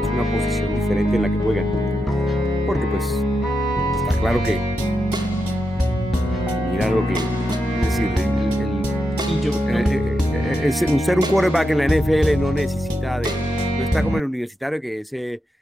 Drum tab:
HH |------|------|xxxxxx|xxxxxx|
SD |------|------|---r--|---rr-|
BD |------|------|o----o|o----o|

HH |xxxxxx|xxxxxx|xxxxxx|
SD |---r--|---r--|---r--|
BD |o----o|o----o|o----o|